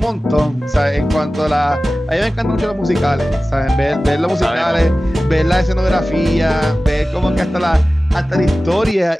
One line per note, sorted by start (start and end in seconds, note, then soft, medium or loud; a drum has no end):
0.01 0.36 A2 medium
0.01 kick soft
0.01 snare soft
0.01 hi-hat pedal soft
0.24 0.36 F#3 medium
0.24 0.36 A3 medium
0.24 0.36 B3 medium
0.24 0.37 D#4 medium
0.38 0.73 B2 medium
0.38 brush sweep soft
0.38 kick soft
0.38 snare soft
0.62 0.74 C5 medium
0.74 1.10 G2 medium
0.74 0.97 B4 medium
0.74 kick soft
0.74 snare soft
0.97 1.45 F#3 medium
0.97 1.46 A3 soft
0.97 1.46 B3 soft
0.97 1.46 D#4 medium
0.97 kick soft
1.10 1.46 F#2 medium
1.10 kick soft
1.10 snare soft
1.10 hi-hat pedal medium
1.34 snare soft
1.47 1.83 E2 medium
1.47 brush sweep soft
1.47 kick soft
1.47 snare soft
1.71 1.84 C5 medium
1.84 2.20 B1 medium
1.84 2.00 B4 medium
1.84 kick soft
1.84 snare medium
1.84 hi-hat pedal medium
2.21 2.57 A1 medium
2.21 kick soft
2.21 snare soft
2.21 hi-hat pedal medium
2.43 2.56 F3 medium
2.43 2.57 A3 medium
2.43 2.56 B3 medium
2.43 2.57 E4 medium
2.58 2.94 G1 medium
2.58 2.82 D5 medium
2.58 brush sweep soft
2.58 kick soft
2.58 snare soft
2.81 3.29 F3 medium
2.81 3.29 A3 soft
2.81 3.29 B3 medium
2.81 3.29 E4 medium
2.81 2.95 F4 medium
2.94 3.30 F1 medium
2.94 3.18 A4 medium
2.94 kick soft
2.94 snare medium
2.94 hi-hat pedal medium
3.19 3.32 D5 medium
3.19 snare soft
3.31 3.67 A1 medium
3.31 3.55 E5 medium
3.31 kick soft
3.31 snare soft
3.55 3.68 F5 medium
3.68 3.90 C2 medium
3.68 3.91 G5 medium
3.68 brush sweep soft
3.68 kick soft
3.68 snare soft
3.88 3.90 D#5 medium
3.88 muted upright bass stroke soft
3.93 4.40 G3 medium
3.93 4.40 B3 soft
3.93 4.40 D4 soft
3.93 4.40 E4 medium
3.93 4.05 E5 medium
4.04 4.41 G2 medium
4.04 4.29 F#5 medium
4.04 kick soft
4.04 snare soft
4.04 hi-hat pedal medium
4.28 4.42 D#5 medium
4.28 snare soft
4.42 4.78 E2 medium
4.42 4.66 E5 medium
4.42 kick soft
4.42 snare medium
4.42 hi-hat pedal soft
4.66 4.79 D5 medium
4.79 4.91 D2 medium
4.79 5.82 F#3 medium
4.79 5.82 A3 soft
4.79 5.82 C4 soft
4.79 5.02 E4 medium
4.79 5.03 C5 medium
4.79 brush sweep soft
4.79 kick soft
4.79 snare soft
4.91 5.03 C2 medium
5.03 5.15 A1 medium
5.03 5.16 E4 medium
5.14 5.51 C2 medium
5.14 5.39 A4 medium
5.14 kick soft
5.14 snare medium
5.14 hi-hat pedal medium
5.38 5.52 C5 medium
5.51 5.88 A1 medium
5.51 5.76 B4 medium
5.51 kick soft
5.51 snare soft
5.51 hi-hat pedal medium
5.77 5.90 C5 medium
5.88 6.25 G1 medium
5.88 6.10 G3 medium
5.88 6.10 A#3 medium
5.88 6.11 C4 medium
5.88 6.11 D#4 medium
5.88 6.12 D5 medium
5.88 brush sweep soft
5.88 kick soft
5.88 snare soft
6.12 6.45 F#3 medium
6.12 6.45 A3 medium
6.12 6.45 B3 medium
6.12 6.45 D4 medium
6.12 6.26 C5 medium
6.25 6.62 F#1 medium
6.25 6.49 B4 medium
6.25 kick soft
6.25 snare medium
6.25 hi-hat pedal soft
6.49 6.63 A4 medium
6.49 snare soft
6.62 6.75 A1 medium
6.62 6.85 B4 medium
6.62 kick soft
6.62 snare soft
6.62 hi-hat pedal medium
6.75 6.86 G1 soft
6.86 6.98 F#1 medium
6.86 7.70 D5 medium
6.86 kick medium
6.86 ride medium
6.99 7.35 B1 medium
6.99 brush sweep soft
7.23 7.71 F#3 medium
7.23 7.71 A3 medium
7.23 7.71 B3 medium
7.23 7.71 D4 medium
7.23 kick medium
7.37 7.73 E2 medium
7.37 kick soft
7.37 snare medium
7.37 hi-hat pedal medium
7.60 snare soft
7.73 8.09 D2 medium
7.73 kick soft
7.73 snare soft
8.10 8.46 C2 medium
8.10 brush sweep soft
8.10 kick soft
8.10 snare soft
8.35 8.82 E3 medium
8.35 8.82 G3 medium
8.35 8.82 B3 medium
8.35 8.82 D4 medium
8.47 8.83 E2 medium
8.47 kick soft
8.47 snare medium
8.47 hi-hat pedal medium
8.70 snare soft
8.84 8.91 D2 medium
8.84 8.91 G4 medium
8.84 kick soft
8.84 snare medium
8.84 hi-hat pedal medium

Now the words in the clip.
montón. O sea, en cuanto a la... A mí me encantan mucho los musicales. ¿sabes? Ver, ver los musicales, ver la escenografía, ver como que hasta la hasta la historia